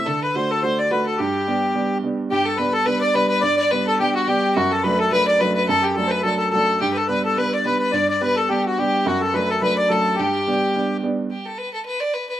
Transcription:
X:1
M:4/4
L:1/16
Q:"Swing" 1/4=213
K:G
V:1 name="Accordion"
A2 B2 c2 A2 c2 d2 B2 A2 | G12 z4 | G2 A2 B2 A2 B2 d2 B2 B2 | d2 d2 B2 A2 G2 F2 G4 |
F2 A2 B2 A2 B2 d2 B2 B2 | A2 G2 A3/2 c/2 B2 A2 A2 A4 | G2 A2 B2 A2 B2 d2 B2 B2 | d2 d2 B2 A2 G2 F2 G4 |
F2 A2 B2 A2 B2 d2 A4 | G12 z4 | z16 |]
V:2 name="Fiddle"
A2 B2 c2 A2 c2 d2 B2 A2 | G12 z4 | G2 A2 B2 A2 B2 d2 B2 B2 | d2 d2 B2 A2 G2 F2 G4 |
F2 A2 B2 A2 B2 d2 B2 B2 | A2 G2 A2 B2 A2 A2 A4 | G3/2 B/2 A2 B2 A2 B2 d2 B2 B2 | d2 d2 B2 A3/2 A/2 G3/2 G/2 F2 G4 |
F2 A2 B2 A2 B2 d2 A4 | G12 z4 | G2 A2 B2 A2 B2 d2 B2 B2 |]
V:3 name="Upright piano"
D,4 [A,DF]4 [A,DF]4 [A,DF]4 | G,,4 [G,B,D]4 [G,B,D]4 [G,B,D]4 | G,,4 [G,B,D]4 [G,B,D]4 [G,B,D]4 | G,,4 [G,B,D]4 [G,B,D]4 [G,B,D]4 |
F,,4 [F,A,D]4 [F,A,D]4 [F,A,D]4 | F,,4 [F,A,D]4 [F,A,D]4 [F,A,D]4 | G,,4 [G,B,D]4 [G,B,D]4 [G,B,D]4 | G,,4 [G,B,D]4 [G,B,D]4 [G,B,D]4 |
F,,4 [F,A,D]4 [F,A,D]4 [F,A,D]4 | G,,4 [G,B,D]4 [G,B,D]4 [G,B,D]4 | z16 |]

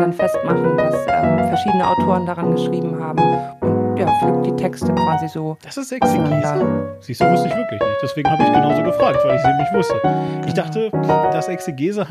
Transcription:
X:1
M:4/4
L:1/8
Q:1/4=201
K:Dbmix
V:1 name="Grand piano"
z e d B c e d f | _f =f g a b4 | z4 z a f z | z3 a f z3 |
z b g z4 z | =g2 =e2 d2 z2 | f2 _f2 d2 z =g | a ^f _f =d ^c d f ^f |
f B d g4- g | z2 [Begb] [Gdeg]3 z2 |]
V:2 name="Grand piano" clef=bass
z3 [D,F,C]3 z2 | [G,,_F,B,] z4 [G,,F,B,] z2 | [D,F,C]4- [D,F,C] [D,F,C] z2 | [A,,G,C]3 z [D,F,C]3 z |
[G,,_F,B,] z6 z | [=G,,=E,B,] z3 [G,,E,B,] z3 | [D,F,C] z6 z | [B,,A,=D]3 z4 z |
z3 [E,G,D]3 z2 | z [E,G,D] z6 |]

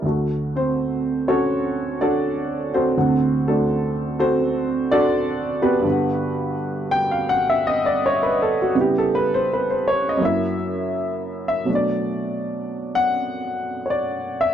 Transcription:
X:1
M:4/4
L:1/16
Q:"Swing" 1/4=82
K:D
V:1 name="Upright piano"
z2 [=C=c]4 [^CFA^c]4 [DFAd]4 [=CFA=c]2- | [=CFA=c]2 [A,DFA]4 [CFAc]4 [DFAd]4 [B,FGB]2- | [B,FGB]4 z2 g =f ^f e _e d c B A F | G A B =c B c ^c _e =e2 z4 e2 |
d6 f6 [cd]2 e2 |]
V:2 name="Upright piano" clef=bass
[D,,D,A,F]16 | [D,,=C,D,f]16 | [G,,D,B,f]16 | [C,G,B,E]8 [F,,F,^A,E]8 |
[B,,F,A,D]16 |]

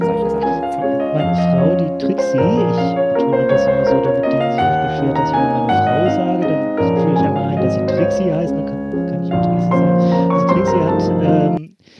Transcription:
X:1
M:3/4
L:1/16
Q:1/4=158
K:Db
V:1 name="Grand piano"
B2 A2 a2 f2 d2 e2 | f2 e2 d6 c2 | B2 A2 f2 d2 B2 c2 | d2 c2 B2 d2 e2 f2 |
g6 b2 a4 | g2 e2 f4 e4 | B2 A2 a2 f2 e3 c | d8- d2 z2 |
[K:Bbm] [Ff]4 [cc']4 [Bb]2 [dd']2 | [cc']2 [Bb]2 [=A=a]4 [Ff]4 |]
V:2 name="Grand piano"
D,,4 [DF]4 [A,DF]4 | F,,4 [DF]4 [A,DF]4 | B,,,4 [DF]4 [B,DF]4 | D,,4 [DF]4 [B,DF]4 |
E,,4 [DE]4 [B,DE]4 | A,,,4 [CE]4 [A,CE]4 | [B,,,F,D]4 [A,,,F,A,D]4 [A,,,G,A,C]4 | D,,4 [A,D]4 [F,A,D]4 |
[K:Bbm] [B,,,,B,,,]4 [F,B,D]4 [F,B,D]4 | [C,,,C,,]4 [F,=A,E]4 [F,A,E]4 |]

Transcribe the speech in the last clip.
solche Sachen. Meine Frau, die Trixie, ich betone das immer so, damit Dean sich nicht beschwert, dass ich immer meine Frau sage, dann führe ich einmal ein, dass sie Trixie heißt, dann kann, kann ich immer Trixie sagen. Also Trixie hat ähm,